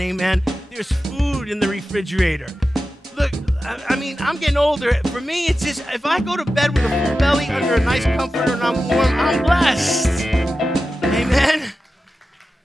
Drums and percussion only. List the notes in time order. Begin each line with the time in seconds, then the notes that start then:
0.19 closed hi-hat, muted conga
0.33 kick
0.47 snare, closed hi-hat, high conga
0.75 closed hi-hat
0.91 kick, snare
1.04 closed hi-hat, muted conga
1.19 kick
1.33 closed hi-hat, low conga
1.62 snare, closed hi-hat, high conga
1.77 snare
1.89 closed hi-hat, high conga
2.19 kick, closed hi-hat
2.48 closed hi-hat, muted conga
2.62 kick
2.76 snare, closed hi-hat, high conga
3.05 snare, closed hi-hat
3.20 kick
3.33 closed hi-hat, muted conga, low conga
3.48 kick
3.62 closed hi-hat, muted conga
3.77 snare
3.90 snare, closed hi-hat, high conga
4.06 snare
4.18 closed hi-hat, high conga
4.35 snare
4.48 kick, closed hi-hat
4.76 closed hi-hat, muted conga
4.91 kick
5.04 snare, closed hi-hat, high conga
5.34 closed hi-hat
5.49 kick, snare
5.61 snare, muted conga
5.77 snare
6.05 high tom
6.18 mid tom, high conga
6.47 floor tom, high conga
6.63 floor tom
6.76 kick, crash
7.04 closed hi-hat, muted conga
7.20 kick
7.33 snare, closed hi-hat, high conga
7.62 snare, open hi-hat
7.77 kick
7.90 closed hi-hat, muted conga, low conga
8.05 kick
8.19 closed hi-hat
8.34 snare
8.47 snare, closed hi-hat, high conga
8.62 snare
8.74 open hi-hat, high conga
8.91 snare
9.04 kick, closed hi-hat
9.33 closed hi-hat, muted conga
9.48 kick
9.61 snare, closed hi-hat, high conga
9.89 closed hi-hat
10.05 kick, snare
10.18 closed hi-hat, muted conga
10.33 kick, snare
10.46 closed hi-hat, muted conga
10.75 snare, closed hi-hat, high conga
10.91 snare
11.03 open hi-hat, high conga
11.32 kick, closed hi-hat